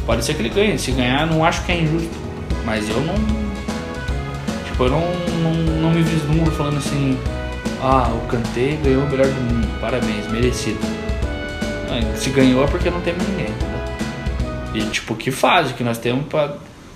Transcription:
Already playing: D#3 F#3 A#3 C#4 F#4 D#5 F#5 A#5 C#6
0.11 C2 C#4 D#4 F#4 A#4, kick, closed hi-hat
0.37 closed hi-hat
0.50 G1 C#4 D#4 F#4 C#5, cross-stick, closed hi-hat
0.78 closed hi-hat
0.90 G#1 G#2 C3 G#3 C4 D#4 G#4 C5 D#5 G#5 C6 D#6, kick, closed hi-hat
1.18 F#5 C6, closed hi-hat
1.31 A#1 F5 A#5, cross-stick, closed hi-hat
1.57 D#5 G#5, kick, cross-stick, closed hi-hat
1.70 B1 B2 F#3 A3 B3 D#4 F#4 A4 F#5 A5 B5, kick, snare
1.85 snare
1.97 snare
2.11 D#2 B3 D#4 F#4 G#4, snare
2.24 floor tom
2.37 floor tom
2.50 E2 E3 G#3 B3 C#4 E4 G#4 B4, kick, crash, tambourine
2.76 ride, tambourine
2.90 C#2 B3 C#4 E4 G#4 C#5, snare, clap, ride, tambourine
3.16 G#4 C#5, kick, snare, ride, tambourine
3.29 B1 B3 C#4 E4 G#4 C#5, kick, ride, tambourine
3.55 snare, ride, tambourine
3.68 E2 B3 C#4 E4 G#4 B4, snare, clap, ride, tambourine
3.94 C2 B4, ride, tambourine
4.08 C#2 C#3 F3 B3 C#4 F4 G#4 B4, kick, ride, tambourine
4.34 A4, ride, tambourine
4.47 F2 B3 C#4 F4 G#4 B4 C#5, snare, clap, ride, tambourine
4.74 kick, ride, tambourine
4.87 D#2 B3 C#4 F4 G#4 B4 C#5, kick, ride, tambourine
5.13 ride, tambourine
5.27 C#2 B3 C#4 F4 G#4 B4, snare, clap, ride, tambourine
5.54 D2, ride, tambourine
5.66 D#2 D#3 A3 C#4 D#4 F#4 A4 C#5, kick, ride, tambourine
5.93 ride, tambourine
6.06 C#2 C#4 D#4 F#4 A4 B4, snare, clap, ride, tambourine
6.32 E5, kick, snare, ride, tambourine
6.45 A1 C#4 D#4 F#4 A4 B4 D#5, kick, ride, tambourine
6.71 snare, ride, tambourine
6.85 B1 C#4 D#4 F#4 A4 D#5, snare, clap, ride, tambourine
7.12 A#1 C#5, ride, tambourine
7.25 B1 B2 F#3 B3 D#4 F#4 B4 D#5, kick, ride, tambourine
7.52 ride, tambourine
7.64 A1 B3 D#4 F#4 B4 C#5, snare, clap, ride, tambourine
7.91 G#1 D#5, kick, ride, tambourine
8.04 F#1 B3 D#4 F#4 B4 D#5 F#5, kick, ride, tambourine
8.31 snare, ride, tambourine
8.44 A1 F#5 G#5 B5, snare, clap, ride, tambourine
8.71 D#2 C#5 F#5 A5, ride, tambourine
8.84 E2 E3 G#3 B3 D#4 E4 G#4 B4 E5, kick, ride, tambourine
9.10 ride, tambourine
9.23 D#2 B3 D#4 E4 G#4 B4 E5, snare, clap, ride, tambourine
9.49 B4 D#5 F#5, kick, ride, tambourine
9.62 B1 B3 D#4 E4 G#4 B4, kick, ride, tambourine
9.89 ride, tambourine
10.02 A1 B3 D#4 E4 G#4 B4, snare, clap, ride, tambourine
10.29 G#1 E5, ride, tambourine
10.42 A1 A2 A3 C#4 E4 G#4 A4 C#5, kick, ride, tambourine
10.68 ride, tambourine
10.82 E2 C#4 E4 G#4 A4 C#5 E5, snare, clap, ride, tambourine
11.09 kick, snare, ride, tambourine
11.22 E1 E3 B3 D4 E4 F#4 G#4 B4 D5 F#5, kick, ride, tambourine
11.48 snare, ride, tambourine
11.61 G#1 D4 E4 F#4 G#4 D5, snare, clap, ride, tambourine
11.88 G#1, ride, tambourine
12.01 A1 A2 E3 A3 C#4 E4 G#4 A4 B4 C#5, kick, ride, tambourine
12.26 ride, tambourine
12.40 G#1 C#4 E4 G#4 A4 D#5, snare, clap, ride, tambourine
12.66 C#5, kick, snare, ride, tambourine
12.75 B4
12.80 A1 A2 F#3 C4 E4 F#4 A4 C5, kick, ride, tambourine
13.06 ride, tambourine
13.20 B1 C4 E4 F#4 A4 B4 C5, snare, clap, ride, tambourine
13.46 A#1 A4, ride, tambourine
13.60 B1 B2 E3 G#3 B3 E4 G#4 B4 E5, kick, ride, tambourine
13.86 ride, tambourine
13.99 C#2 B3 E4 G#4 B4 E5, snare, clap, ride, tambourine
14.26 C#5, kick, ride, tambourine
14.38 B1 B2 D#3 F#3 B3 D#4 F#4 B4 D#5, kick, ride, tambourine
14.66 ride, tambourine
14.79 A1 B3 D#4 F#4 B4 D#5, snare, clap, ride, tambourine

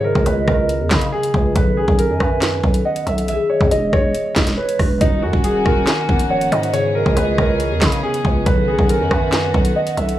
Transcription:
Already playing: G#2 C#3 B3 C#4 E4 F#4, downlifter
0.04 A#4 D#5
0.15 C#2, kick
0.26 C#2 B4, closed hi-hat
0.48 C#2 A#4, kick, cross-stick
0.69 closed hi-hat
0.80 E2
0.91 C#3, kick, snare, clap, closed hi-hat
1.01 closed hi-hat
1.11 C#3 B3 E4 G#4
1.23 closed hi-hat
1.34 C#2, kick
1.52 B1 D#3 B3 B4, kick, closed hi-hat
1.59 C#4
1.77 G#4 G#5
1.88 B1, kick
1.98 A#4, closed hi-hat
2.10 F#2
2.20 F#2 B4, kick, cross-stick
2.42 snare, clap, closed hi-hat
2.64 B1, kick
2.74 closed hi-hat
2.85 D#5 F#5
2.96 closed hi-hat
3.07 B1 E5, closed hi-hat
3.18 closed hi-hat
3.25 E3 B3 E5, closed hi-hat
3.32 G#4
3.50 C#5 D#5
3.61 E2, kick
3.71 E1 D#5, closed hi-hat
3.93 E1 C#5, kick, cross-stick
4.15 closed hi-hat
4.36 E1, kick, snare, clap, closed hi-hat
4.47 snare, closed hi-hat
4.58 B4 C#5
4.69 closed hi-hat
4.79 E1 B4, kick, cross-stick, open hi-hat
4.97 D#1 D#3 A#3 C#4 D#4 F#4, kick, closed hi-hat
5.04 F#4
5.22 F#2 F#4 G#5
5.33 D#1, kick
5.44 G#4, closed hi-hat
5.66 D#1 A#4, kick, cross-stick
5.87 snare, clap, closed hi-hat
6.07 C#1 D#3 C#4 F#4, kick
6.19 closed hi-hat
6.30 C#5 F#5
6.41 closed hi-hat
6.52 G#2 D#5 E5, closed hi-hat
6.63 closed hi-hat
6.70 C#3 E3 B3 G#4 C#5, closed hi-hat
6.77 E4
6.95 A#4 D#5
7.06 C#2, kick
7.17 C#2 B4, closed hi-hat
7.38 C#2 A#4, kick, cross-stick
7.60 closed hi-hat
7.71 E2
7.81 C#3, kick, snare, clap, closed hi-hat
7.92 closed hi-hat
8.01 C#3 B3 E4 G#4
8.14 closed hi-hat
8.25 C#2, kick
8.43 B1 D#3 B3 F#4 B4, kick, closed hi-hat
8.50 C#4
8.68 G#4 G#5
8.79 B1, kick
8.89 A#4, closed hi-hat
9.00 F#2
9.11 F#2 B4, kick, cross-stick
9.32 snare, clap, closed hi-hat
9.54 B1, kick
9.65 closed hi-hat
9.76 D#5 F#5
9.87 closed hi-hat
9.97 B1 E5, closed hi-hat
10.09 closed hi-hat

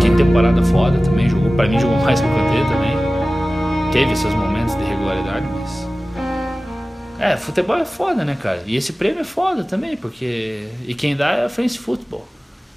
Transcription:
Already playing: A#1 F2 A#3 F4 A#4 F5
0.74 C#3
1.73 C#4
2.23 D#4
2.73 C#4
3.21 D#4
4.67 C#4 D#4
6.16 C4
6.65 A#3

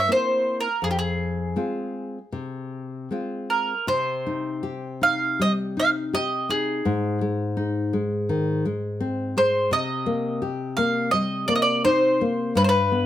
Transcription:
0.08 A#3 C4 E4 C5
0.60 A#4
0.82 F2 G#4
0.91 G4
0.99 G#4
1.56 G#3 C4 F4
2.32 C3
3.11 G#3 C4 F4
3.50 A#4
3.87 C3 C5
4.27 D#4
4.63 G4
5.01 D#4 F5
5.39 G3 D#5
5.77 D#4 F5
6.13 G4 D#5
6.49 D#4 G#4
6.85 G#2
7.21 G#3
7.57 D#4
7.93 G#3
8.29 D#3
8.65 G#3
9.00 C4
9.37 G#3 C5
9.71 C3 D#5
10.06 A#3
10.42 G4
10.77 A#3 F5
11.11 G3 D#5
11.48 A#3 D5
11.56 D#5
11.62 D5
11.85 D#4 C5
12.21 A#3
12.55 G2 B4
12.64 C5
12.69 B4
12.92 B3

